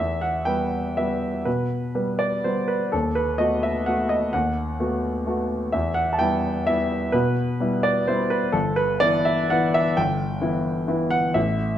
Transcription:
Already playing: E5
0.00 E2
0.21 F#5
0.45 G3 B3 B4 G5
0.97 G3 B3 B4 E5
1.45 B2 B4
1.95 G3 B3 B4
2.19 D5
2.44 G3 B3 B4 C5
2.68 B4
2.92 D#2 A4
3.15 B4
3.38 A3 B3 F#4 D#5
3.63 E5
3.86 A3 B3 F#4 F#5
4.09 D#5
4.33 D#2 F#5
4.80 A3 B3 F#4
5.27 A3 B3 F#4
5.72 E2 E5
5.94 F#5
6.13 A5
6.19 G3 B3 E4 G5
6.67 G3 B3 E4 E5
7.12 B2 B4
7.60 G3 B3 E4
7.83 D5
8.08 G3 B3 E4 C5
8.30 B4
8.52 G1 A4
8.76 B4
9.00 E3 B3 E4 D5
9.25 E5
9.50 E3 B3 E4 F#5
9.74 E5
9.97 G1 G5
10.42 E3 B3 E4
10.88 E3 B3 E4
11.11 F#5
11.34 A1 E5

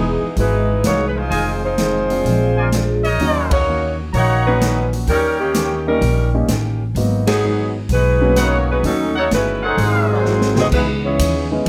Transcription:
Already playing: E1 E3 G#3 B3 D#4 G#4 B4 D#5 G#5
0.22 muted upright bass stroke
0.36 G#1 E3 G#3 B3 D#4 E4 F#4 B4, kick, open hi-hat
0.41 B3 D#4
0.84 C2 E3 G#3 A#3 B3 D#4 F#4 C#5, snare, closed hi-hat
1.08 B4
1.17 G#3 D#4 F4 C5
1.30 F1 F2 D#3 G#3 F4 C5 D#5 G#5, kick, open hi-hat
1.35 C4
1.65 G#3 D#4 F4 C5
1.78 F2 D#3 G#3 C4, snare, closed hi-hat
2.10 G#3 C4 D4 F4, open hi-hat
2.24 A#1 A#2 F3 G#3 D4, kick, open hi-hat
2.57 F4 A#4 D5 G#5
2.72 A#2 F3 G#3 D4, snare, closed hi-hat
3.04 D#4 A#4 C#5 D#5, open hi-hat
3.18 D#2 D#3 F#3 A#3 C#4 D#4, kick, open hi-hat
3.23 F#4
3.51 A#3 D#4 F#4 C#5, kick, ride
3.67 D#3 A#3 C#4 F#4
4.13 A#1 D#3 A#3 C#4 D#4 F#4 C#5 F#5 A#5, kick, open hi-hat
4.46 A#2 F#3 C#4 D#4 F#4 B4
4.60 D#3 A#3 C#4 F#4, snare, closed hi-hat
4.93 open hi-hat
5.07 D#2 D#3 G3 A#3 C#4 D#4 G4 A#4 C#5 G5, kick, open hi-hat
5.40 D#3 A#3 C#4 G4
5.54 D#3 A#3 C#4 G4, snare, closed hi-hat
5.87 G3 A#3 C#4 D#4 A#4
6.01 A#1 D#3 A#3 C#4 G4, kick, open hi-hat
6.34 G3 A#3 C#4 D#4
6.48 A1 D#3 A#3 C#4 G4, snare, closed hi-hat
6.95 G#1 G#2 F#3 A#3 B3 D#4, kick, open hi-hat
6.99 D#4
7.27 F#3 B3 D#4 G#4, snare, ride
7.43 G#2 F#3 B3 D#4
7.89 B1 G#2 F#3 B3 D#4 B4, kick, open hi-hat
7.93 G#3 D#4 F#4
8.21 F#3 A#3 B3 C#4
8.36 G#2 F#3 B3 D#4 G#4 B4 C#5 F#5, snare, closed hi-hat
8.40 A#3 F#4
8.71 G#3 D#4 F#4 B4
8.83 D#2 D#3 F#3 A3 C#4 D#4 F#4 A4, kick, open hi-hat
9.16 A3 D#4 F#4 A4 C#5 F#5
9.31 G1 D#3 G#3 A3 C#4 E4 F#4 B4, snare, closed hi-hat
9.63 F#3 C#4 D#4 G#4 A4 C5 F#5
9.77 G#1 G#2 C3 D#3 F#3 G#3 C4 D#4 G#4, kick, open hi-hat
9.82 E4
10.12 D#3 F#3 G#3 C4 D#4 F#4 C5
10.25 G#2 F#3 C4 E4, snare
10.41 snare
10.56 C#2 E3 F#3 G#3 B3 C4 D#4 F#4 G#4, snare
10.60 C4 F#4 D#5
10.72 C#2 C#3 E3 G#3 B3 D#4 E4 B4, kick, crash
11.05 E3 G#3 B3 C#4 E4 G#4 C#5
11.19 D#2 C#3 E3 B3 D#4, kick, hi-hat pedal, ride
11.51 E3 G#3 B3 C#4 D#5

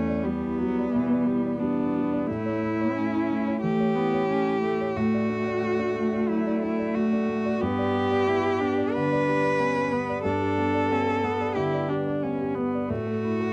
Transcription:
Already playing: E2 A3 C#4 E4 D5
0.09 D5
0.23 G3 B3
0.27 G3
0.45 E4
0.58 F#3 G3
0.79 D5
0.91 E3
0.95 B2
1.13 D5
1.27 G3 E4
1.46 D5
1.58 B3 D4
1.62 G3
1.80 E4
1.98 G3
2.13 D5
2.27 A3 E4
2.31 A2
2.46 C#5
2.63 E4
2.81 C#5
2.94 A3 C#4
3.15 E4
3.30 A3
3.48 C#5
3.61 E3 A3 G4
3.80 C#5
3.95 B3 E4
4.14 C#5
4.28 A3 C#4
4.48 E4
4.62 A3
4.81 C#5
4.96 A2 A3 F#4
5.14 D5
5.30 D4
5.47 D5
5.63 A3
5.79 D4
5.96 A3
6.13 D5
6.28 F#3 E4
6.47 D5
6.62 D4 E4
6.79 D5
6.95 A3 F#4
7.13 D4
7.29 A3
7.46 D5
7.61 G2 B3 G4
7.79 D5
7.95 G4
8.12 D5
8.27 B3 E4
8.60 B3 D4
8.78 D5
8.93 D3 B4
9.13 D5
9.28 G4
9.44 D5
9.60 B3 C#4
9.76 G4
9.93 B3
10.10 D5
10.24 G2 D4 A4
10.41 G4
10.58 B3
10.75 D5
10.91 B3 C#4
11.07 G4
11.24 B3
11.41 D5
11.55 D3 E4 G4
11.74 D5
11.89 D4 G4
12.07 D5
12.23 B3 C#4
12.41 G4
12.55 B3
12.75 D5
12.89 A2 A3 F#4
13.07 A4
13.24 E4
13.41 A4

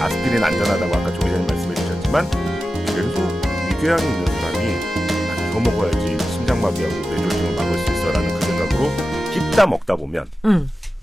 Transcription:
Already playing: D#2 G#3 C4 F4 G#4 A#4 C5 D#5
0.09 F2 G#3 C4 F4 G#4 A#4 C5, hi-hat pedal, ride
0.24 C4, snare
0.37 G#3 C4 F4 G#4 C5, ride
0.51 F2 A#3, ride
0.65 G#3 C4, clap, ride
0.66 F2 F4 G#4 C5, snare, clap
0.92 F2 G#3 C4 F4 G#4 C5, kick, ride
1.08 ride
1.19 F2 G#3 C4 F4 G#4 A#4, kick, ride
1.35 ride
1.47 F2 G#3 C4 F4 G#4 C5, kick, ride
1.63 ride
1.75 F2 G#3 C4 F4 G#4 A#4, snare, clap, ride
1.92 ride
2.03 D#2 G#3 C4 F4 G#4 C5, kick, open hi-hat, ride
2.19 ride
2.31 F2 G#3 C#4 F4 G4 G#4 C#5, kick, hi-hat pedal, ride
2.46 F4, ride
2.59 G#3 C#4 F4 G#4 C#5, ride
2.74 F2 D#4, ride
2.86 F2 G#3 C#4 F4 G#4 C5, snare, clap, ride
3.03 ride
3.14 F2 G#3 C#4 F4 G#4 A#4, clap, ride
3.30 ride
3.42 F2 G#3 C#4 F4 G#4 C5 C#5, kick, ride
3.58 ride
3.70 F2 G#3 C#4 D#4 F4 G#4 A#4 C#5, kick, ride
3.85 ride
3.98 F2 G#3 C#4 F4 G#4 A#4 D#5, snare, clap, ride
4.14 ride
4.26 D#2 G#3 C#4 F4 G#4 A#4, kick, open hi-hat, ride
4.41 ride
4.53 F2 G#3 C4 D#4 G#4 C5, hi-hat pedal, ride
4.68 F4, snare, ride
4.81 G#3 C4 D#4 G#4 A#4, ride
4.96 F2 D#4, ride
5.09 F2 G#3 C4 D#4 G#4 C5, snare, clap, ride
5.37 F2 G#3 C4 D#4 F4 G#4 C5, ride
5.52 ride
5.64 F2 G#3 C4 D#4 G#4 C5, kick, ride
5.79 ride
5.92 F2 G#3 C4 D#4 G#4 C5, kick, ride
6.07 ride
6.19 F2 G#3 C4 D#4 G#4 A#4, snare, clap, ride
6.47 F2 G#3 C4 F4 G#4 C5, kick, open hi-hat, ride
6.62 ride
6.75 G4, hi-hat pedal, ride
6.90 F4, snare, ride
7.02 G#3 C4 F4 G#4 A#4, ride
7.17 F2 D#4, ride
7.31 F2 G#3 C4 F4 G#4 D#5, snare, clap, ride
7.46 ride
7.58 F2 G#3 C4 F4 G#4 A#4 C5, clap, ride
7.74 ride
7.86 F2 G#3 C4 F4 G#4 C5, kick, ride
8.01 ride
8.14 F2 G#3 C4 D#4 F4 G#4 C5, kick, ride
8.29 ride
8.42 F2 G#3 C4 F4 G#4 C5, snare, clap, ride
8.58 ride
8.70 C#2 G#3 C4 F4 G#4 A#4 C5, kick, open hi-hat, ride
8.85 ride
8.98 D#2 D#3 A#3 D#4 F4 G4 A#4, hi-hat pedal, ride
9.12 F4, snare
9.25 A#3 D#4 F4 G4 A#4, ride
9.40 D#2 D#4, ride
9.53 D#2 A#3 D#4 F4 G4 A#4, snare, clap, ride

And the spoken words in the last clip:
아스피린 안전하다고 아까 조 기자님 말씀해 주셨지만 계속 위궤양이 있는 사람이 나 이거 먹어야지 심장마비하고 뇌졸중을 막을 수 있어라는 그 생각으로 딥다 먹다 보면 음.